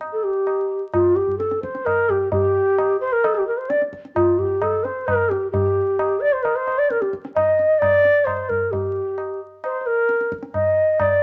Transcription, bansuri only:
0, 0, Header, 1, 2, 480
1, 0, Start_track
1, 0, Tempo, 461184
1, 2408, Time_signature, 7, 2, 24, 8
1, 6237, Tempo, 454890
1, 11758, End_track
2, 0, Start_track
2, 0, Title_t, "Bansuri"
2, 0, Program_c, 0, 73
2, 134, Note_on_c, 0, 69, 76
2, 247, Note_on_c, 0, 67, 80
2, 262, Note_off_c, 0, 69, 0
2, 846, Note_off_c, 0, 67, 0
2, 973, Note_on_c, 0, 65, 78
2, 1203, Note_on_c, 0, 67, 75
2, 1218, Note_off_c, 0, 65, 0
2, 1432, Note_off_c, 0, 67, 0
2, 1439, Note_on_c, 0, 69, 78
2, 1666, Note_off_c, 0, 69, 0
2, 1688, Note_on_c, 0, 72, 81
2, 1929, Note_on_c, 0, 70, 95
2, 1945, Note_off_c, 0, 72, 0
2, 2183, Note_on_c, 0, 67, 84
2, 2198, Note_off_c, 0, 70, 0
2, 2409, Note_off_c, 0, 67, 0
2, 2416, Note_on_c, 0, 67, 102
2, 3091, Note_off_c, 0, 67, 0
2, 3130, Note_on_c, 0, 72, 101
2, 3252, Note_on_c, 0, 70, 91
2, 3267, Note_off_c, 0, 72, 0
2, 3376, Note_on_c, 0, 69, 95
2, 3392, Note_off_c, 0, 70, 0
2, 3483, Note_on_c, 0, 67, 89
2, 3499, Note_off_c, 0, 69, 0
2, 3606, Note_off_c, 0, 67, 0
2, 3615, Note_on_c, 0, 70, 82
2, 3720, Note_on_c, 0, 72, 79
2, 3736, Note_off_c, 0, 70, 0
2, 3847, Note_on_c, 0, 74, 86
2, 3862, Note_off_c, 0, 72, 0
2, 3967, Note_off_c, 0, 74, 0
2, 4323, Note_on_c, 0, 65, 79
2, 4565, Note_on_c, 0, 67, 76
2, 4580, Note_off_c, 0, 65, 0
2, 4808, Note_on_c, 0, 69, 85
2, 4823, Note_off_c, 0, 67, 0
2, 5034, Note_on_c, 0, 72, 81
2, 5050, Note_off_c, 0, 69, 0
2, 5275, Note_on_c, 0, 70, 92
2, 5291, Note_off_c, 0, 72, 0
2, 5510, Note_on_c, 0, 67, 78
2, 5526, Note_off_c, 0, 70, 0
2, 5729, Note_off_c, 0, 67, 0
2, 5735, Note_on_c, 0, 67, 84
2, 6461, Note_on_c, 0, 74, 101
2, 6476, Note_off_c, 0, 67, 0
2, 6590, Note_on_c, 0, 72, 91
2, 6606, Note_off_c, 0, 74, 0
2, 6703, Note_on_c, 0, 70, 91
2, 6719, Note_off_c, 0, 72, 0
2, 6832, Note_on_c, 0, 72, 90
2, 6848, Note_off_c, 0, 70, 0
2, 7071, Note_on_c, 0, 74, 87
2, 7087, Note_off_c, 0, 72, 0
2, 7197, Note_on_c, 0, 70, 88
2, 7213, Note_off_c, 0, 74, 0
2, 7313, Note_on_c, 0, 67, 66
2, 7328, Note_off_c, 0, 70, 0
2, 7439, Note_off_c, 0, 67, 0
2, 7675, Note_on_c, 0, 75, 97
2, 8135, Note_on_c, 0, 74, 103
2, 8151, Note_off_c, 0, 75, 0
2, 8618, Note_on_c, 0, 72, 88
2, 8633, Note_off_c, 0, 74, 0
2, 8874, Note_on_c, 0, 70, 76
2, 8889, Note_off_c, 0, 72, 0
2, 9107, Note_on_c, 0, 67, 66
2, 9122, Note_off_c, 0, 70, 0
2, 9836, Note_off_c, 0, 67, 0
2, 10097, Note_on_c, 0, 72, 88
2, 10267, Note_off_c, 0, 72, 0
2, 10267, Note_on_c, 0, 72, 67
2, 10321, Note_on_c, 0, 70, 90
2, 10337, Note_off_c, 0, 72, 0
2, 10801, Note_off_c, 0, 70, 0
2, 11038, Note_on_c, 0, 75, 92
2, 11526, Note_on_c, 0, 74, 92
2, 11542, Note_off_c, 0, 75, 0
2, 11758, Note_off_c, 0, 74, 0
2, 11758, End_track
0, 0, End_of_file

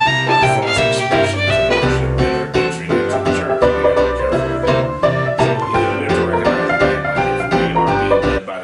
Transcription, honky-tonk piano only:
0, 0, Header, 1, 2, 480
1, 0, Start_track
1, 0, Tempo, 356083
1, 62, Time_signature, 4, 2, 24, 8
1, 11311, End_track
2, 0, Start_track
2, 0, Title_t, "Honky-tonk piano"
2, 0, Program_c, 0, 3
2, 356, Note_on_c, 0, 70, 80
2, 365, Note_on_c, 0, 60, 76
2, 370, Note_on_c, 0, 62, 82
2, 375, Note_on_c, 0, 64, 82
2, 382, Note_on_c, 0, 67, 100
2, 981, Note_off_c, 0, 70, 0
2, 985, Note_off_c, 0, 60, 0
2, 988, Note_off_c, 0, 62, 0
2, 991, Note_off_c, 0, 64, 0
2, 994, Note_off_c, 0, 67, 0
2, 2272, Note_on_c, 0, 57, 77
2, 2273, Note_on_c, 0, 59, 73
2, 2284, Note_on_c, 0, 62, 69
2, 2288, Note_on_c, 0, 65, 71
2, 2294, Note_on_c, 0, 67, 80
2, 2899, Note_off_c, 0, 57, 0
2, 2899, Note_off_c, 0, 59, 0
2, 2905, Note_off_c, 0, 62, 0
2, 2907, Note_off_c, 0, 65, 0
2, 2910, Note_off_c, 0, 67, 0
2, 3892, Note_on_c, 0, 57, 64
2, 3898, Note_on_c, 0, 59, 57
2, 3911, Note_on_c, 0, 65, 68
2, 4159, Note_on_c, 0, 75, 61
2, 4186, Note_off_c, 0, 75, 0
2, 4212, Note_on_c, 0, 67, 82
2, 4218, Note_on_c, 0, 76, 89
2, 4254, Note_off_c, 0, 57, 0
2, 4258, Note_off_c, 0, 59, 0
2, 4265, Note_off_c, 0, 65, 0
2, 4372, Note_off_c, 0, 67, 0
2, 4381, Note_off_c, 0, 76, 0
2, 4393, Note_on_c, 0, 67, 69
2, 4401, Note_on_c, 0, 76, 82
2, 4674, Note_off_c, 0, 67, 0
2, 4691, Note_off_c, 0, 76, 0
2, 4706, Note_on_c, 0, 67, 68
2, 4711, Note_on_c, 0, 76, 85
2, 4859, Note_off_c, 0, 67, 0
2, 4869, Note_off_c, 0, 76, 0
2, 4877, Note_on_c, 0, 71, 83
2, 4881, Note_on_c, 0, 74, 90
2, 5152, Note_off_c, 0, 71, 0
2, 5161, Note_off_c, 0, 74, 0
2, 5172, Note_on_c, 0, 71, 75
2, 5181, Note_on_c, 0, 74, 91
2, 5321, Note_off_c, 0, 71, 0
2, 5324, Note_off_c, 0, 74, 0
2, 5341, Note_on_c, 0, 71, 74
2, 5344, Note_on_c, 0, 74, 85
2, 5628, Note_off_c, 0, 71, 0
2, 5642, Note_off_c, 0, 74, 0
2, 5653, Note_on_c, 0, 72, 94
2, 5802, Note_on_c, 0, 58, 60
2, 5813, Note_on_c, 0, 62, 58
2, 5820, Note_off_c, 0, 72, 0
2, 5821, Note_on_c, 0, 64, 75
2, 6244, Note_on_c, 0, 71, 65
2, 6285, Note_off_c, 0, 71, 0
2, 6309, Note_on_c, 0, 72, 94
2, 6560, Note_off_c, 0, 58, 0
2, 6566, Note_off_c, 0, 62, 0
2, 6571, Note_off_c, 0, 64, 0
2, 6772, Note_off_c, 0, 72, 0
2, 6783, Note_on_c, 0, 74, 106
2, 7081, Note_off_c, 0, 74, 0
2, 7089, Note_on_c, 0, 76, 86
2, 7258, Note_off_c, 0, 76, 0
2, 7263, Note_on_c, 0, 81, 101
2, 7562, Note_off_c, 0, 81, 0
2, 7575, Note_on_c, 0, 84, 91
2, 7721, Note_on_c, 0, 57, 69
2, 7728, Note_on_c, 0, 59, 53
2, 7741, Note_off_c, 0, 84, 0
2, 7741, Note_on_c, 0, 79, 109
2, 7742, Note_on_c, 0, 65, 68
2, 8208, Note_off_c, 0, 79, 0
2, 8479, Note_off_c, 0, 57, 0
2, 8483, Note_off_c, 0, 59, 0
2, 8491, Note_off_c, 0, 65, 0
2, 8514, Note_on_c, 0, 57, 53
2, 8524, Note_on_c, 0, 59, 44
2, 8529, Note_on_c, 0, 65, 53
2, 8534, Note_on_c, 0, 70, 91
2, 8677, Note_off_c, 0, 57, 0
2, 8683, Note_off_c, 0, 59, 0
2, 8686, Note_off_c, 0, 65, 0
2, 8700, Note_off_c, 0, 70, 0
2, 8710, Note_on_c, 0, 74, 94
2, 9005, Note_off_c, 0, 74, 0
2, 9022, Note_on_c, 0, 77, 108
2, 9184, Note_off_c, 0, 77, 0
2, 9186, Note_on_c, 0, 74, 95
2, 9482, Note_off_c, 0, 74, 0
2, 9495, Note_on_c, 0, 77, 86
2, 9660, Note_off_c, 0, 77, 0
2, 9671, Note_on_c, 0, 79, 100
2, 9964, Note_off_c, 0, 79, 0
2, 9973, Note_on_c, 0, 77, 83
2, 10139, Note_off_c, 0, 77, 0
2, 10145, Note_on_c, 0, 79, 84
2, 10431, Note_on_c, 0, 57, 53
2, 10441, Note_off_c, 0, 79, 0
2, 10445, Note_on_c, 0, 59, 48
2, 10448, Note_on_c, 0, 65, 53
2, 10456, Note_on_c, 0, 82, 96
2, 10620, Note_off_c, 0, 82, 0
2, 10624, Note_on_c, 0, 79, 84
2, 10720, Note_off_c, 0, 57, 0
2, 10727, Note_off_c, 0, 59, 0
2, 10729, Note_off_c, 0, 65, 0
2, 10920, Note_off_c, 0, 79, 0
2, 10925, Note_on_c, 0, 71, 80
2, 10933, Note_on_c, 0, 74, 92
2, 11311, Note_off_c, 0, 71, 0
2, 11311, Note_off_c, 0, 74, 0
2, 11311, End_track
0, 0, End_of_file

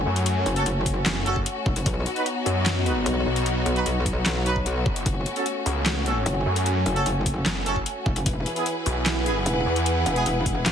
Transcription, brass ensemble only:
0, 0, Header, 1, 2, 480
1, 0, Start_track
1, 0, Tempo, 400000
1, 312, Time_signature, 4, 2, 24, 8
1, 12859, End_track
2, 0, Start_track
2, 0, Title_t, "Brass ensemble"
2, 0, Program_c, 0, 61
2, 673, Note_on_c, 0, 61, 96
2, 673, Note_on_c, 0, 66, 87
2, 673, Note_on_c, 0, 69, 108
2, 782, Note_off_c, 0, 61, 0
2, 782, Note_off_c, 0, 66, 0
2, 782, Note_off_c, 0, 69, 0
2, 1512, Note_on_c, 0, 61, 97
2, 1512, Note_on_c, 0, 66, 89
2, 1512, Note_on_c, 0, 69, 109
2, 1622, Note_off_c, 0, 61, 0
2, 1622, Note_off_c, 0, 66, 0
2, 1622, Note_off_c, 0, 69, 0
2, 2592, Note_on_c, 0, 63, 82
2, 2592, Note_on_c, 0, 66, 72
2, 2592, Note_on_c, 0, 71, 90
2, 2701, Note_off_c, 0, 63, 0
2, 2701, Note_off_c, 0, 66, 0
2, 2701, Note_off_c, 0, 71, 0
2, 3431, Note_on_c, 0, 66, 78
2, 3431, Note_on_c, 0, 71, 94
2, 3432, Note_on_c, 0, 63, 85
2, 3542, Note_off_c, 0, 63, 0
2, 3542, Note_off_c, 0, 66, 0
2, 3542, Note_off_c, 0, 71, 0
2, 4512, Note_on_c, 0, 63, 98
2, 4512, Note_on_c, 0, 66, 90
2, 4512, Note_on_c, 0, 71, 103
2, 4621, Note_off_c, 0, 63, 0
2, 4621, Note_off_c, 0, 66, 0
2, 4621, Note_off_c, 0, 71, 0
2, 5351, Note_on_c, 0, 71, 109
2, 5352, Note_on_c, 0, 63, 99
2, 5352, Note_on_c, 0, 66, 88
2, 5462, Note_off_c, 0, 63, 0
2, 5462, Note_off_c, 0, 66, 0
2, 5462, Note_off_c, 0, 71, 0
2, 6432, Note_on_c, 0, 61, 81
2, 6432, Note_on_c, 0, 66, 70
2, 6432, Note_on_c, 0, 69, 86
2, 6541, Note_off_c, 0, 61, 0
2, 6541, Note_off_c, 0, 66, 0
2, 6541, Note_off_c, 0, 69, 0
2, 7271, Note_on_c, 0, 61, 86
2, 7271, Note_on_c, 0, 66, 79
2, 7271, Note_on_c, 0, 69, 92
2, 7382, Note_off_c, 0, 61, 0
2, 7382, Note_off_c, 0, 66, 0
2, 7382, Note_off_c, 0, 69, 0
2, 8352, Note_on_c, 0, 61, 96
2, 8352, Note_on_c, 0, 66, 86
2, 8352, Note_on_c, 0, 69, 105
2, 8461, Note_off_c, 0, 61, 0
2, 8461, Note_off_c, 0, 66, 0
2, 8461, Note_off_c, 0, 69, 0
2, 9192, Note_on_c, 0, 61, 100
2, 9192, Note_on_c, 0, 66, 90
2, 9192, Note_on_c, 0, 69, 108
2, 9302, Note_off_c, 0, 61, 0
2, 9302, Note_off_c, 0, 66, 0
2, 9302, Note_off_c, 0, 69, 0
2, 10272, Note_on_c, 0, 59, 77
2, 10273, Note_on_c, 0, 64, 76
2, 10273, Note_on_c, 0, 68, 86
2, 10381, Note_off_c, 0, 59, 0
2, 10381, Note_off_c, 0, 68, 0
2, 10382, Note_off_c, 0, 64, 0
2, 11112, Note_on_c, 0, 59, 88
2, 11112, Note_on_c, 0, 64, 79
2, 11112, Note_on_c, 0, 68, 92
2, 11222, Note_off_c, 0, 59, 0
2, 11222, Note_off_c, 0, 64, 0
2, 11222, Note_off_c, 0, 68, 0
2, 12193, Note_on_c, 0, 59, 94
2, 12193, Note_on_c, 0, 64, 88
2, 12193, Note_on_c, 0, 68, 109
2, 12301, Note_off_c, 0, 64, 0
2, 12302, Note_off_c, 0, 59, 0
2, 12302, Note_off_c, 0, 68, 0
2, 12859, End_track
0, 0, End_of_file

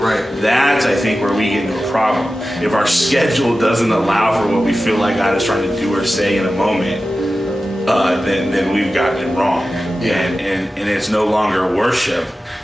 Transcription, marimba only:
0, 0, Header, 1, 2, 480
1, 0, Start_track
1, 0, Tempo, 298359
1, 1242, Time_signature, 12, 3, 24, 8
1, 16699, End_track
2, 0, Start_track
2, 0, Title_t, "Marimba"
2, 0, Program_c, 0, 12
2, 1481, Note_on_c, 0, 60, 88
2, 1719, Note_on_c, 0, 75, 62
2, 1953, Note_on_c, 0, 74, 58
2, 1961, Note_off_c, 0, 60, 0
2, 2198, Note_on_c, 0, 60, 74
2, 2433, Note_on_c, 0, 81, 60
2, 2440, Note_off_c, 0, 75, 0
2, 2676, Note_off_c, 0, 74, 0
2, 2679, Note_off_c, 0, 60, 0
2, 2908, Note_on_c, 0, 75, 74
2, 2909, Note_on_c, 0, 67, 79
2, 3156, Note_off_c, 0, 81, 0
2, 3386, Note_on_c, 0, 77, 57
2, 3394, Note_off_c, 0, 67, 0
2, 3633, Note_off_c, 0, 75, 0
2, 3633, Note_on_c, 0, 60, 69
2, 4112, Note_off_c, 0, 77, 0
2, 4112, Note_on_c, 0, 75, 60
2, 4115, Note_off_c, 0, 60, 0
2, 4346, Note_on_c, 0, 53, 83
2, 4595, Note_off_c, 0, 75, 0
2, 4830, Note_on_c, 0, 67, 63
2, 4832, Note_off_c, 0, 53, 0
2, 5062, Note_on_c, 0, 53, 69
2, 5309, Note_on_c, 0, 74, 62
2, 5550, Note_off_c, 0, 53, 0
2, 5553, Note_off_c, 0, 67, 0
2, 5791, Note_on_c, 0, 60, 89
2, 5794, Note_on_c, 0, 69, 75
2, 6033, Note_off_c, 0, 74, 0
2, 6272, Note_on_c, 0, 70, 62
2, 6274, Note_off_c, 0, 60, 0
2, 6508, Note_on_c, 0, 53, 83
2, 6515, Note_off_c, 0, 69, 0
2, 6985, Note_on_c, 0, 69, 59
2, 6992, Note_off_c, 0, 53, 0
2, 6994, Note_off_c, 0, 70, 0
2, 7224, Note_on_c, 0, 58, 81
2, 7456, Note_on_c, 0, 74, 62
2, 7470, Note_off_c, 0, 69, 0
2, 7710, Note_off_c, 0, 58, 0
2, 7710, Note_on_c, 0, 72, 60
2, 7954, Note_on_c, 0, 58, 70
2, 8186, Note_off_c, 0, 74, 0
2, 8189, Note_on_c, 0, 79, 64
2, 8432, Note_off_c, 0, 72, 0
2, 8434, Note_off_c, 0, 58, 0
2, 8674, Note_on_c, 0, 65, 84
2, 8675, Note_on_c, 0, 74, 69
2, 8912, Note_off_c, 0, 79, 0
2, 9146, Note_on_c, 0, 75, 62
2, 9154, Note_off_c, 0, 65, 0
2, 9384, Note_on_c, 0, 58, 71
2, 9395, Note_off_c, 0, 74, 0
2, 9860, Note_on_c, 0, 74, 63
2, 9869, Note_off_c, 0, 58, 0
2, 9870, Note_off_c, 0, 75, 0
2, 10101, Note_on_c, 0, 55, 82
2, 10347, Note_off_c, 0, 74, 0
2, 10349, Note_on_c, 0, 70, 57
2, 10586, Note_on_c, 0, 69, 60
2, 10588, Note_off_c, 0, 55, 0
2, 10834, Note_on_c, 0, 55, 67
2, 11071, Note_off_c, 0, 70, 0
2, 11071, Note_on_c, 0, 75, 61
2, 11310, Note_off_c, 0, 69, 0
2, 11314, Note_off_c, 0, 55, 0
2, 11546, Note_on_c, 0, 70, 67
2, 11554, Note_on_c, 0, 62, 83
2, 11793, Note_off_c, 0, 75, 0
2, 12028, Note_on_c, 0, 72, 57
2, 12035, Note_off_c, 0, 62, 0
2, 12271, Note_off_c, 0, 70, 0
2, 12272, Note_on_c, 0, 55, 74
2, 12752, Note_off_c, 0, 72, 0
2, 12754, Note_off_c, 0, 55, 0
2, 12766, Note_on_c, 0, 70, 54
2, 13000, Note_on_c, 0, 60, 83
2, 13229, Note_on_c, 0, 75, 64
2, 13241, Note_off_c, 0, 70, 0
2, 13470, Note_on_c, 0, 74, 63
2, 13478, Note_off_c, 0, 60, 0
2, 13712, Note_on_c, 0, 60, 65
2, 13951, Note_on_c, 0, 81, 64
2, 13953, Note_off_c, 0, 75, 0
2, 14194, Note_off_c, 0, 74, 0
2, 14195, Note_off_c, 0, 60, 0
2, 14430, Note_on_c, 0, 75, 64
2, 14434, Note_on_c, 0, 67, 85
2, 14675, Note_off_c, 0, 81, 0
2, 14912, Note_on_c, 0, 77, 64
2, 14916, Note_off_c, 0, 67, 0
2, 15153, Note_on_c, 0, 60, 77
2, 15155, Note_off_c, 0, 75, 0
2, 15636, Note_off_c, 0, 60, 0
2, 15636, Note_off_c, 0, 77, 0
2, 15639, Note_on_c, 0, 75, 59
2, 15878, Note_on_c, 0, 53, 78
2, 16114, Note_on_c, 0, 69, 59
2, 16120, Note_off_c, 0, 75, 0
2, 16358, Note_on_c, 0, 67, 59
2, 16360, Note_off_c, 0, 53, 0
2, 16594, Note_on_c, 0, 53, 77
2, 16699, Note_off_c, 0, 53, 0
2, 16699, Note_off_c, 0, 67, 0
2, 16699, Note_off_c, 0, 69, 0
2, 16699, End_track
0, 0, End_of_file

